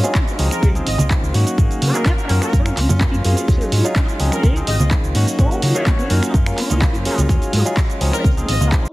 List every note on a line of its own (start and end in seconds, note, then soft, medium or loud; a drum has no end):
0.00 0.13 F#3 medium
0.00 0.15 F#3 loud
0.00 0.14 G#3 medium
0.00 0.14 C#4 medium
0.00 0.15 C#4 medium
0.00 0.15 D#4 medium
0.00 0.15 F4 medium
0.00 closed hi-hat medium
0.04 0.15 G#4 loud
0.04 cabasa medium
0.14 0.37 F#3 medium
0.14 0.38 G#3 medium
0.14 0.38 C#4 loud
0.14 0.39 F4 loud
0.14 kick loud
0.14 clap loud
0.14 closed hi-hat medium
0.14 cabasa medium
0.27 closed hi-hat soft
0.27 cabasa soft
0.38 0.47 C#2 medium
0.38 0.72 F3 medium
0.38 0.51 F#3 medium
0.38 0.51 G#3 medium
0.38 0.72 C4 medium
0.38 0.72 C#4 medium
0.38 0.50 C#4 medium
0.38 0.72 D#4 medium
0.38 0.49 F4 medium
0.38 0.72 G#4 medium
0.38 open hi-hat medium
0.51 0.61 G#3 soft
0.51 0.63 C#4 medium
0.51 0.62 F4 medium
0.51 0.68 A#4 medium
0.51 finger snap medium
0.51 closed hi-hat medium
0.51 cabasa medium
0.62 0.79 C#2 medium
0.62 0.75 D#3 medium
0.62 0.75 G#3 medium
0.62 0.74 C4 medium
0.62 0.73 F4 loud
0.62 kick loud
0.62 closed hi-hat medium
0.62 cabasa medium
0.75 0.86 F3 medium
0.75 0.99 G#3 medium
0.75 0.87 C4 medium
0.75 0.98 C4 medium
0.75 0.87 C#4 medium
0.75 0.87 D#4 medium
0.75 0.97 F4 medium
0.75 0.87 G#4 medium
0.75 closed hi-hat soft
0.75 cabasa soft
0.86 0.95 G#1 loud
0.86 1.06 D#5 medium
0.86 open hi-hat loud
0.98 1.14 C#2 medium
0.98 1.10 G#3 medium
0.98 1.10 C4 medium
0.98 1.10 F4 medium
0.98 closed hi-hat medium
0.98 high conga medium
0.98 cabasa medium
0.98 shaker medium
1.10 1.33 D#3 medium
1.10 1.23 F3 medium
1.10 1.34 G#3 medium
1.10 1.23 C4 medium
1.10 1.35 C4 loud
1.10 1.23 C#4 medium
1.10 1.23 D#4 medium
1.10 1.23 G#4 medium
1.10 kick loud
1.10 clap loud
1.10 closed hi-hat medium
1.10 cabasa medium
1.10 shaker medium
1.23 1.30 C#2 medium
1.23 cabasa soft
1.34 1.42 G#2 medium
1.34 1.47 D#3 medium
1.34 1.55 F#3 medium
1.34 1.55 A#3 medium
1.34 1.47 A#3 medium
1.34 1.55 C#4 medium
1.34 1.46 C#4 medium
1.34 1.55 D#4 medium
1.34 1.55 F#4 medium
1.34 1.45 F#4 medium
1.34 open hi-hat medium
1.46 1.57 A#3 soft
1.46 1.57 C#4 medium
1.46 1.58 F#4 medium
1.46 closed hi-hat medium
1.46 cabasa medium
1.46 shaker medium
1.58 1.66 G#2 medium
1.58 1.80 D#3 medium
1.58 1.91 F#3 medium
1.58 1.91 A#3 medium
1.58 1.91 C#4 medium
1.58 1.81 C#4 loud
1.58 1.92 D#4 medium
1.58 1.82 F#4 loud
1.58 1.92 G#4 medium
1.58 kick loud
1.58 closed hi-hat medium
1.58 cabasa soft
1.71 closed hi-hat soft
1.71 cabasa soft
1.71 shaker soft
1.81 1.90 C#3 loud
1.81 2.04 D#3 medium
1.81 2.05 A#3 medium
1.81 2.05 C#4 medium
1.81 2.05 F#4 medium
1.81 open hi-hat loud
1.94 2.06 F#3 medium
1.94 2.06 A#3 medium
1.94 2.06 C#4 medium
1.94 2.06 D#4 medium
1.94 2.06 G#4 loud
1.94 2.40 A#4 medium
1.94 closed hi-hat medium
1.94 cabasa medium
2.06 kick loud
2.06 clap loud
2.06 closed hi-hat medium
2.06 cabasa medium
2.18 closed hi-hat soft
2.18 cabasa soft
2.29 2.38 F#2 medium
2.29 2.42 D#3 medium
2.29 2.63 F#3 medium
2.29 2.63 A#3 medium
2.29 2.42 A#3 medium
2.29 2.63 C#4 medium
2.29 2.41 C#4 medium
2.29 2.63 F4 medium
2.29 2.40 F#4 medium
2.29 2.63 A#4 medium
2.29 open hi-hat medium
2.42 2.52 A#3 soft
2.42 2.53 C#4 medium
2.42 2.53 F#4 medium
2.42 2.58 A#4 loud
2.42 finger snap medium
2.42 closed hi-hat medium
2.42 cabasa medium
2.42 shaker medium
2.53 2.69 F#2 medium
2.53 2.66 A#3 medium
2.53 2.64 F4 loud
2.53 kick loud
2.53 closed hi-hat medium
2.53 cabasa medium
2.65 2.77 F#3 medium
2.65 2.77 A#3 medium
2.65 2.77 C#4 medium
2.65 2.90 C#4 soft
2.65 2.88 F4 medium
2.65 2.77 F4 medium
2.65 2.77 A#4 medium
2.65 finger snap medium
2.65 closed hi-hat soft
2.65 cabasa soft
2.77 2.85 C#2 loud
2.77 clap soft
2.77 open hi-hat loud
2.89 3.05 F#2 medium
2.89 3.00 C#4 medium
2.89 3.01 F4 medium
2.89 closed hi-hat medium
2.89 high conga medium
2.89 cabasa medium
2.89 shaker medium
3.01 3.13 F#3 medium
3.01 3.23 A#3 medium
3.01 3.13 A#3 medium
3.01 3.13 C#4 medium
3.01 3.14 F4 medium
3.01 3.14 A#4 medium
3.01 kick loud
3.01 clap loud
3.01 closed hi-hat medium
3.01 cabasa medium
3.13 3.21 F#2 medium
3.13 cabasa soft
3.13 shaker soft
3.24 3.33 F#2 medium
3.24 3.46 F#3 medium
3.24 3.37 A#3 medium
3.24 3.46 A#3 medium
3.24 3.46 C#4 medium
3.24 3.37 C#4 medium
3.24 3.46 F4 medium
3.24 3.35 F4 medium
3.24 3.46 G#4 medium
3.24 open hi-hat medium
3.36 3.48 C#4 medium
3.36 3.48 F4 medium
3.36 closed hi-hat medium
3.36 cabasa medium
3.36 shaker medium
3.48 3.56 D#2 medium
3.48 3.71 F#3 medium
3.48 3.82 F#3 medium
3.48 3.71 G#3 medium
3.48 3.82 C#4 medium
3.48 3.72 C#4 loud
3.48 3.82 D#4 medium
3.48 3.82 F4 medium
3.48 3.72 F4 loud
3.48 3.82 G#4 medium
3.48 kick loud
3.48 closed hi-hat medium
3.48 cabasa soft
3.61 closed hi-hat soft
3.61 cabasa soft
3.61 shaker soft
3.72 3.80 G#2 loud
3.72 3.94 F#3 medium
3.72 3.95 G#3 medium
3.72 3.95 C#4 medium
3.72 3.96 F4 medium
3.72 open hi-hat loud
3.84 3.96 F#3 loud
3.84 3.96 C#4 medium
3.84 3.96 D#4 medium
3.84 3.96 F4 medium
3.84 3.96 G#4 loud
3.84 closed hi-hat medium
3.84 cabasa medium
3.84 shaker medium
3.96 kick loud
3.96 clap loud
3.96 closed hi-hat medium
3.96 cabasa soft
4.08 closed hi-hat soft
4.08 cabasa soft
4.19 4.28 C#2 medium
4.19 4.53 F3 medium
4.19 4.32 F#3 medium
4.19 4.33 G#3 medium
4.19 4.53 C4 medium
4.19 4.53 C#4 medium
4.19 4.31 C#4 medium
4.19 4.53 D#4 medium
4.19 4.30 F4 medium
4.19 4.53 G#4 loud
4.19 open hi-hat loud
4.32 4.43 G#3 soft
4.32 4.44 C#4 medium
4.32 4.43 F4 medium
4.32 4.49 A#4 medium
4.32 finger snap medium
4.32 closed hi-hat medium
4.32 cabasa medium
4.32 shaker medium
4.43 4.60 C#2 medium
4.43 4.56 D#3 medium
4.43 4.56 G#3 medium
4.43 4.56 C4 medium
4.43 4.54 F4 medium
4.43 kick loud
4.43 closed hi-hat medium
4.43 cabasa medium
4.56 4.67 F3 medium
4.56 4.80 G#3 medium
4.56 4.67 C4 medium
4.56 4.79 C4 medium
4.56 4.68 C#4 medium
4.56 4.68 D#4 medium
4.56 4.78 F4 medium
4.56 4.68 G#4 medium
4.56 closed hi-hat soft
4.56 cabasa soft
4.56 shaker soft
4.67 4.76 G#1 loud
4.67 4.87 D#5 medium
4.67 open hi-hat loud
4.80 4.95 C#2 medium
4.80 4.91 G#3 medium
4.80 4.91 C4 medium
4.80 4.91 F4 medium
4.80 closed hi-hat medium
4.80 high conga medium
4.80 cabasa medium
4.80 shaker medium
4.91 5.14 D#3 medium
4.91 5.04 F3 medium
4.91 5.15 G#3 medium
4.91 5.04 C4 medium
4.91 5.04 C#4 medium
4.91 5.04 D#4 medium
4.91 5.16 F4 loud
4.91 5.04 G#4 medium
4.91 kick loud
4.91 clap loud
4.91 closed hi-hat medium
4.91 cabasa soft
5.03 5.11 C#2 medium
5.03 cabasa soft
5.03 shaker soft
5.15 5.23 G#2 medium
5.15 5.27 D#3 medium
5.15 5.36 F#3 medium
5.15 5.36 A#3 medium
5.15 5.28 A#3 medium
5.15 5.36 C#4 medium
5.15 5.27 C#4 medium
5.15 5.36 D#4 medium
5.15 5.36 F#4 medium
5.15 5.26 F#4 medium
5.15 open hi-hat medium
5.27 5.38 A#3 medium
5.27 5.38 C#4 medium
5.27 5.39 F#4 medium
5.27 closed hi-hat medium
5.27 cabasa medium
5.27 shaker medium
5.39 5.47 G#2 medium
5.39 5.61 D#3 medium
5.39 5.72 F#3 medium
5.39 5.72 A#3 medium
5.39 5.62 A#3 loud
5.39 5.72 C#4 medium
5.39 5.62 C#4 medium
5.39 5.72 D#4 medium
5.39 5.63 F#4 loud
5.39 5.72 G#4 medium
5.39 kick loud
5.39 closed hi-hat medium
5.39 cabasa medium
5.51 closed hi-hat soft
5.51 cabasa soft
5.51 shaker soft
5.62 5.71 C#3 loud
5.62 5.85 D#3 medium
5.62 5.85 A#3 medium
5.62 5.86 C#4 medium
5.62 5.86 F#4 medium
5.62 open hi-hat loud
5.75 5.86 F#3 medium
5.75 5.86 A#3 medium
5.75 5.87 C#4 medium
5.75 5.87 D#4 medium
5.75 5.87 G#4 loud
5.75 6.10 C#5 medium
5.75 closed hi-hat soft
5.75 cabasa medium
5.75 shaker medium
5.86 6.08 D#3 medium
5.86 6.09 A#3 medium
5.86 6.10 C#4 medium
5.86 6.10 F#4 loud
5.86 kick loud
5.86 clap loud
5.86 closed hi-hat medium
5.86 cabasa medium
5.99 closed hi-hat soft
5.99 cabasa soft
5.99 shaker soft
6.10 6.18 F#2 medium
6.10 6.22 D#3 medium
6.10 6.43 F#3 medium
6.10 6.44 A#3 medium
6.10 6.23 A#3 medium
6.10 6.44 C#4 medium
6.10 6.22 C#4 medium
6.10 6.44 F4 medium
6.10 6.21 F#4 medium
6.10 6.44 A#4 medium
6.10 open hi-hat loud
6.22 6.33 A#3 soft
6.22 6.33 C#4 medium
6.22 6.34 F#4 medium
6.22 finger snap medium
6.22 closed hi-hat medium
6.22 cabasa medium
6.22 shaker medium
6.34 6.50 F#2 medium
6.34 6.46 F3 medium
6.34 6.47 A#3 medium
6.34 6.46 C#4 medium
6.34 6.45 F4 medium
6.34 kick loud
6.34 closed hi-hat medium
6.34 cabasa medium
6.34 shaker medium
6.46 6.58 F#3 medium
6.46 6.58 A#3 medium
6.46 6.71 A#3 soft
6.46 6.58 C#4 medium
6.46 6.70 C#4 medium
6.46 6.69 F4 medium
6.46 6.58 F4 medium
6.46 6.58 A#4 medium
6.46 finger snap medium
6.46 closed hi-hat soft
6.46 cabasa soft
6.58 clap soft
6.58 open hi-hat loud
6.70 6.86 C#2 medium
6.70 6.80 A#3 medium
6.70 6.81 C#4 medium
6.70 6.81 F4 medium
6.70 closed hi-hat medium
6.70 high conga medium
6.70 cabasa medium
6.70 shaker medium
6.81 6.94 F#3 medium
6.81 6.94 A#3 medium
6.81 6.94 C#4 medium
6.81 7.05 C#4 medium
6.81 6.94 F4 medium
6.81 6.95 A#4 medium
6.81 kick loud
6.81 clap loud
6.81 closed hi-hat medium
6.81 cabasa medium
6.81 shaker medium
6.94 7.05 F#1 medium
6.94 closed hi-hat soft
6.94 cabasa soft
6.94 shaker soft
7.05 7.18 F3 medium
7.05 7.27 F#3 medium
7.05 7.18 A#3 medium
7.05 7.27 A#3 medium
7.05 7.27 C#4 medium
7.05 7.17 C#4 medium
7.05 7.27 F4 medium
7.05 7.16 F4 medium
7.05 7.27 G#4 medium
7.05 muted fingered electric bass stroke soft
7.05 open hi-hat medium
7.17 7.25 C#2 medium
7.17 7.29 A#3 soft
7.17 7.29 C#4 medium
7.17 7.29 F4 medium
7.17 closed hi-hat medium
7.17 high conga medium
7.17 cabasa medium
7.17 shaker medium
7.29 7.51 F#3 medium
7.29 7.63 F#3 medium
7.29 7.52 G#3 medium
7.29 7.63 C#4 medium
7.29 7.53 C#4 loud
7.29 7.63 D#4 medium
7.29 7.63 F4 medium
7.29 7.53 F4 loud
7.29 7.63 G#4 medium
7.29 kick loud
7.29 closed hi-hat medium
7.29 cabasa medium
7.29 shaker medium
7.42 closed hi-hat soft
7.42 cabasa soft
7.42 shaker soft
7.52 7.61 G#2 loud
7.52 7.75 F#3 medium
7.52 7.76 G#3 medium
7.52 7.76 C#4 medium
7.52 7.77 F4 medium
7.52 open hi-hat loud
7.65 7.77 F#3 medium
7.65 7.77 C#4 medium
7.65 7.77 D#4 medium
7.65 7.77 F4 medium
7.65 7.77 G#4 loud
7.65 closed hi-hat soft
7.65 cabasa medium
7.65 shaker medium
7.77 kick loud
7.77 clap loud
7.77 closed hi-hat medium
7.77 cabasa medium
7.90 closed hi-hat soft
7.90 cabasa soft
7.90 shaker soft
8.00 8.09 C#2 medium
8.00 8.34 F3 medium
8.00 8.13 F#3 medium
8.00 8.13 G#3 medium
8.00 8.34 C4 medium
8.00 8.34 C#4 medium
8.00 8.13 C#4 medium
8.00 8.34 D#4 medium
8.00 8.12 F4 medium
8.00 8.34 G#4 medium
8.00 open hi-hat medium
8.13 8.24 G#3 soft
8.13 8.25 C#4 medium
8.13 8.24 F4 medium
8.13 8.30 A#4 medium
8.13 finger snap medium
8.13 closed hi-hat soft
8.13 cabasa medium
8.13 shaker medium
8.24 8.41 C#2 medium
8.24 8.37 D#3 medium
8.24 8.37 G#3 medium
8.24 8.36 C4 medium
8.24 8.35 F4 medium
8.24 kick loud
8.24 closed hi-hat medium
8.24 cabasa medium
8.37 8.48 F3 medium
8.37 8.61 G#3 soft
8.37 8.48 C4 medium
8.37 8.60 C4 medium
8.37 8.49 C#4 medium
8.37 8.49 D#4 medium
8.37 8.59 F4 medium
8.37 8.49 G#4 medium
8.37 closed hi-hat soft
8.37 cabasa soft
8.37 shaker soft
8.48 8.57 G#1 loud
8.48 8.67 D#5 medium
8.48 open hi-hat loud
8.60 8.76 C#2 medium
8.60 8.71 G#3 medium
8.60 8.72 C4 medium
8.60 8.72 F4 medium
8.60 closed hi-hat medium
8.60 high conga medium
8.60 cabasa medium
8.60 shaker medium
8.72 8.88 D#3 medium
8.72 8.85 F3 medium
8.72 8.85 C4 medium
8.72 8.88 C4 medium
8.72 8.85 C#4 medium
8.72 8.85 D#4 medium
8.72 8.85 G#4 medium
8.72 kick loud
8.72 clap loud
8.72 closed hi-hat medium
8.72 cabasa medium
8.84 8.88 C#2 medium
8.84 shaker soft